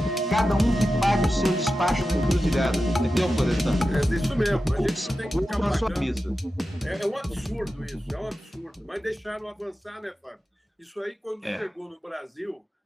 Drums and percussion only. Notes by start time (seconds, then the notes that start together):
0.17 closed hi-hat, ride
0.31 high conga
0.38 closed hi-hat, high conga, low woodblock
0.51 high conga, low conga
0.60 kick, closed hi-hat, ride
0.72 high conga
0.81 closed hi-hat, low conga
1.03 closed hi-hat, ride
1.24 kick, closed hi-hat, high bongo, low woodblock
1.45 snare, closed hi-hat, ride
1.67 closed hi-hat, low conga, low woodblock
1.79 high bongo
1.88 closed hi-hat, ride, low woodblock
2.01 high bongo
2.10 closed hi-hat
2.23 low conga
2.31 kick, closed hi-hat, ride
2.44 high conga
2.52 closed hi-hat, low conga
2.65 high bongo
2.74 closed hi-hat, ride
2.95 closed hi-hat, high bongo, low woodblock
3.17 snare, closed hi-hat, ride
3.38 closed hi-hat, low conga
3.51 snare
3.60 closed hi-hat, ride
3.73 high conga
3.81 kick, closed hi-hat, high tom, high conga, low woodblock
3.94 mid tom, high conga, low conga
4.03 kick, closed hi-hat
4.16 high conga
4.24 closed hi-hat, low conga
4.46 closed hi-hat
4.67 kick, closed hi-hat
4.88 snare, closed hi-hat
5.09 closed hi-hat, low conga
5.31 closed hi-hat
5.53 closed hi-hat
5.66 low conga
5.74 kick, closed hi-hat
5.87 high conga
5.95 closed hi-hat, low conga
6.17 closed hi-hat
6.38 closed hi-hat
6.60 snare, closed hi-hat
6.81 closed hi-hat, low conga
6.94 snare
7.03 closed hi-hat
7.24 kick, closed hi-hat, high conga
7.37 high conga, low conga
7.46 kick, closed hi-hat
7.58 high conga
7.67 closed hi-hat, low conga
7.88 closed hi-hat
8.10 kick, closed hi-hat
8.31 snare, closed hi-hat
8.53 closed hi-hat, low conga
8.74 closed hi-hat
8.96 closed hi-hat
9.08 low conga
9.17 kick, closed hi-hat
9.30 high conga
9.38 closed hi-hat, low conga
9.60 closed hi-hat
9.81 closed hi-hat
10.03 snare, closed hi-hat
10.24 closed hi-hat, low conga
10.37 snare
10.46 closed hi-hat
10.67 kick, closed hi-hat, high conga
10.79 high conga, low conga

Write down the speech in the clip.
cada um que pague o seu despacho na encruzilhada. Entendeu, Florestan? É isso mesmo. A gente não tem que ficar pagando. Missa. É, é, um absurdo isso, é um absurdo. Mas deixaram avançar, né, Fábio? Isso aí, quando é. chegou no Brasil,